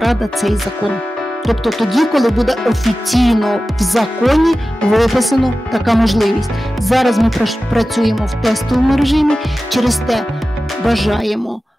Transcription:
<<
  \new Staff \with { instrumentName = "Grand piano" } { \time 4/4 \key d \lydian \tempo 4 = 107 << { r1 | r1 | r1 | r2 r8 fis''8 e''8 a''8 |
r1 | } \\ { <d' e' fis'>8 <d' e' fis'>8 <d' e' fis'>8 <d' e' fis'>8 <d' e' fis'>8 <d' e' fis'>8 <d' e' fis'>8 <d' e' fis'>8 | <gis e' fis'>8 <gis e' fis'>8 <gis e' fis'>8 <gis e' gis'>8 <gis e' fis'>8 <gis e' gis'>8 <gis e' fis'>8 <gis e' gis'>8 | <a fis' gis'>8 <a fis' gis'>8 <a fis' gis'>8 <a fis' gis'>8 <a fis' gis'>8 <a fis' gis'>8 <a fis' gis'>8 <cis' e' a'>8~ | <cis' e' a'>8 <cis' e' b'>8 <cis' e' a'>8 <cis' e' b'>8 <cis' e' a'>8 <cis' e' a'>8 <cis' e' a'>8 <d' e' fis'>8~ |
<d' e' fis'>8 <d' e' gis'>8 <d' e' fis'>8 <d' e' fis'>8 <d' e' fis'>8 <d' e' fis'>8 <d' e' fis'>8 <d' e' fis'>8 | } >> }
  \new Staff \with { instrumentName = "Clean electric guitar" } { \time 4/4 \key d \lydian r1 | r1 | b16 r16 cis'16 r8 a16 r16 b16 r16 cis'16 r16 cis'16 r8 b16 cis'16 | b16 r16 cis'16 r8 a16 r16 b16 r16 cis'16 r16 cis'16 r16 b16 r16 a16 |
b16 r16 cis'16 r8 a16 r16 b16 r16 cis'16 r16 cis'16 r8 b16 cis'16 | }
  \new Staff \with { instrumentName = "Fingered electric bass" } { \clef bass \time 4/4 \key d \lydian r1 | r1 | fis,,8 r16 fis,16 r8 fis,,8 r16 fis,16 r16 fis,,16 r16 fis,,16 a,,16 gis,,16 | a,,8 r16 a,16 r8 a,,8 r16 a,16 r16 a,,16 r16 a,,16 d,16 cis,16 |
d,8 r16 d16 r8 d,8 r16 d16 r16 d,16 r16 d,16 d,16 dis,16 | }
  \new DrumStaff \with { instrumentName = "Drums" } \drummode { \time 4/4 bd8. bd16 hc4 r8 bd8 hc4 | bd8. bd16 hc8 bd8 r8 bd8 hc8 bd8 | bd8. bd16 hc4 r8 bd8 hc4 | bd8. bd16 hc4 r8 bd8 hc8 bd8 |
bd8. bd16 hc4 r8 bd8 hc4 | }
>>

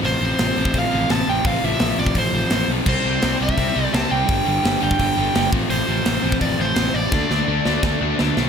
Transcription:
<<
  \new Staff \with { instrumentName = "Overdriven electric guitar" } { \time 4/4 \key f \lydian \tempo 4 = 169 c''2 f''4 a''8 g''8 | f''8 e''4 d''8 c''4. r8 | c''4. e''4. a''8 g''8~ | g''4. g''2 r8 |
c''2 d''8 c''8 c''8 d''8~ | d''2. r4 | }
  \new Staff \with { instrumentName = "Distorted electric guitar" } { \clef bass \time 4/4 \key f \lydian <f, c f>8 <f, c f>8 <f, c f>8 <f, c f>8 <f, c f>8 <f, c f>8 <f, c f>8 <f, c f>8 | <f, c f>8 <f, c f>8 <f, c f>8 <f, c f>8 <f, c f>8 <f, c f>8 <f, c f>8 <f, c f>8 | <c g c'>8 <c g c'>8 <c g c'>8 <c g c'>8 <c g c'>8 <c g c'>8 <c g c'>8 <c g c'>8 | <g, d g>8 <g, d g>8 <g, d g>8 <g, d g>8 <g, d g>8 <g, d g>8 <g, d g>8 <f, c f>8 |
<f, c f>8 <f, c f>8 <f, c f>8 <f, c f>8 <f, c f>8 <f, c f>8 <f, c f>8 <f, c f>8 | <d a d'>8 <d a d'>8 <d a d'>8 <d a d'>8 <d a d'>8 <d a d'>8 <d a d'>8 <d a d'>8 | }
  \new Staff \with { instrumentName = "Picked electric bass" } { \clef bass \time 4/4 \key f \lydian a,,8 a,,8 a,,8 a,,8 a,,8 a,,8 a,,8 a,,8 | a,,8 a,,8 a,,8 a,,8 a,,8 a,,8 a,,8 b,,8 | c,8 c,8 c,8 c,8 c,8 c,8 c,8 c,8 | g,,8 g,,8 g,,8 g,,8 g,,8 g,,8 g,,8 a,,8 |
a,,8 a,,8 a,,8 a,,8 a,,8 a,,8 a,,8 a,,8 | d,8 d,8 d,8 d,8 d,8 d,8 d,8 b,,8 | }
  \new DrumStaff \with { instrumentName = "Drums" } \drummode { \time 4/4 hho4 <hho sn>8. bd16 <hho bd>4 <hho sn>4 | <hho bd>4 <hho sn>8. bd16 <hho bd>4 <hho sn>4 | <cymc bd>4 <hho sn>8. bd16 <hho bd>4 <hho sn>4 | <hho bd>4 <hho sn>8. bd16 <hho bd>4 <hho sn>8 bd8 |
hho4 <hho sn>8. bd16 <hho bd>4 <hho sn>4 | <bd sn>8 sn8 r8 sn8 <bd sn>4 sn8 sn8 | }
>>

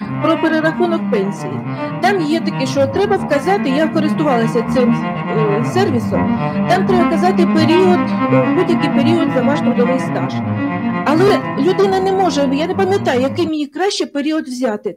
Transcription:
\new Staff \with { instrumentName = "Cello" } { \clef bass \time 6/8 \key c \minor \tempo 4. = 81 c16 d'16 ees'16 bes16 ees16 bes16 aes16 g16 f16 ees16 d16 bes,16 | c16 d'16 ees16 bes16 ees16 bes16 g16 ees16 c16 aes,16 f,16 ees,16 | d,16 c'16 f16 a16 f16 a16 c,16 aes16 ees16 f16 ees16 f16 | ees,16 aes16 ees16 f16 ees16 f16 ees16 d16 c16 bes,16 aes,16 g,16 |
f,16 bes16 d16 g16 d16 g16 ees,16 c'16 g16 aes16 g16 aes16 | \key f \minor bes,16 ees'16 g16 c'16 g16 c'16 c16 des'16 e16 bes16 e16 bes16 | bes,16 des'16 e16 bes16 e16 bes16 g16 f16 e16 des16 c16 bes,16 | aes,16 des'16 f16 bes16 f16 bes16 c16 c'16 e16 aes16 e16 aes16 |
f,4. g,16 aes,16 bes,16 g,16 aes,16 g,16 | }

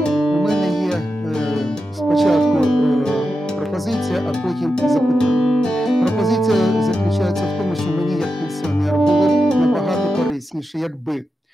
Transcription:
<<
  \new Staff \with { instrumentName = "French horn" } { \time 4/4 \key g \major \tempo 4 = 140 d'2 r2 | r8 d'4. b4 a8 g8~ | g4. r4. d'8 b8~ | b4 a8 b8 a4. a8 |
g2 r2 | r8 d'4. b8 g4 a8 | }
  \new Staff \with { instrumentName = "Steel-string acoustic guitar" } { \time 4/4 \key g \major << { r4 <d a d' fis'>8 <d' fis'>8 r4 <d a d' fis'>8 <d' fis'>8 | r4 <d g b g'>8 <b g'>8 r4 <d g b g'>4 | r4 <d g b g'>4 r2 | r4 <d a d' fis'>8 <d' fis'>8 r4 <d a d' fis'>4 |
r4 <d g b g'>4 r4 <d g b g'>4 | r4 <d g b g'>8 <b g'>8 r4 <d g b g'>8 <b g'>8 | } \\ { d2 a,2 | g,2 d2 | g,2 b,4 c4 | d2 a,2 |
g,2 d2 | g,2 d2 | } >> }
>>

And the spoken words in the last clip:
у мене є е, спочатку е, пропозиція, а потім запитання. Пропозиція заключається в тому, що мені, як пенсіонер, було б набагато корисніше, якби